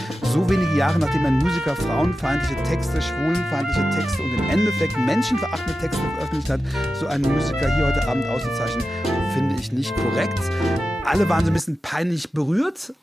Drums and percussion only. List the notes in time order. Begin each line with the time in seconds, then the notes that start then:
0.10 snare
0.23 snare, hi-hat pedal
0.48 kick, crash
0.87 snare
1.01 hi-hat pedal, ride
1.40 ride
1.54 snare
1.67 snare
1.80 hi-hat pedal, ride
2.04 kick
2.18 ride
2.43 kick, ride
2.57 hi-hat pedal
2.83 ride
2.96 ride
3.34 hi-hat pedal, ride
3.60 ride
3.74 ride
3.99 snare
4.13 hi-hat pedal, ride
4.38 kick, ride
4.52 ride
4.77 snare
4.90 hi-hat pedal, ride
5.29 ride
5.54 snare
5.67 snare, hi-hat pedal, ride
5.92 snare, ride
6.19 snare
6.32 snare
6.45 hi-hat pedal, ride
6.70 ride
6.84 ride
7.09 snare
7.24 hi-hat pedal, ride
7.63 ride
8.02 hi-hat pedal, ride
8.41 ride
8.66 snare
8.80 hi-hat pedal, ride
9.04 snare, ride
9.57 hi-hat pedal, ride
9.83 ride
9.98 ride
10.37 hi-hat pedal, ride
10.50 snare
10.62 snare, ride
10.76 ride
11.15 hi-hat pedal, ride
11.39 kick, ride